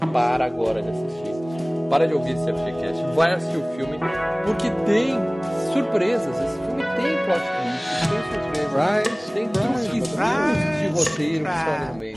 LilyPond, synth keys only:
\new Staff \with { instrumentName = "Synth keys" } { \time 4/4 \key e \major \tempo 4 = 60 << { r1 | r2 r8. b'16 cis''16 fis''8 r16 | r1 | } \\ { <e e' fis' gis'>1 | <e e' fis' b' cis''>2.~ <e e' fis' b' cis''>8 r8 | <e e' fis' gis' dis''>1 | } >> }